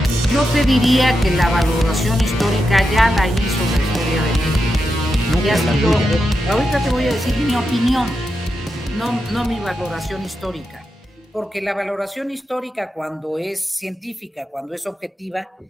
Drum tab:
CC |x---------------|----------------|----------------|----------------|
RD |----------------|----------------|----------------|----------------|
HH |----o---o---o---|o---o---o---o---|o---o---o---o---|o---o-----------|
SD |--------o-------|--------o-------|-----o--o-------|--------o-------|
T1 |----------------|----------------|----------------|----------o-----|
T2 |----------------|----------------|----------------|------------o---|
FT |----------------|----------------|----------------|--------------o-|
BD |o-o---o-----o-o-|o-o---o-----o-o-|o-o---o-----o-o-|o---o-o---------|

CC |----------------|----------------|----------------|----------------|
RD |x-x-x-x-x-x-x-x-|x-x-x-x-x-x-x-x-|x-x-x-x-x-x-x-x-|x-x-x-x-x-x-----|
HH |----------------|----------------|----------------|----------------|
SD |-----o--o-------|--------o-------|-----o--o-------|--------o---o---|
T1 |----------------|----------------|----------------|----------------|
T2 |----------------|----------------|----------------|----------------|
FT |----------------|----------------|----------------|--------------o-|
BD |o-----o---o-----|o-----o---o-----|o-----o---o-----|o-----o---o-----|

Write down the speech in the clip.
yo te diría que la valoración histórica ya la hizo la historia de México. No, pero la tuya. Eh, ahorita te voy a decir mi opinión, no, no mi valoración histórica, porque la valoración histórica cuando es científica, cuando es objetiva,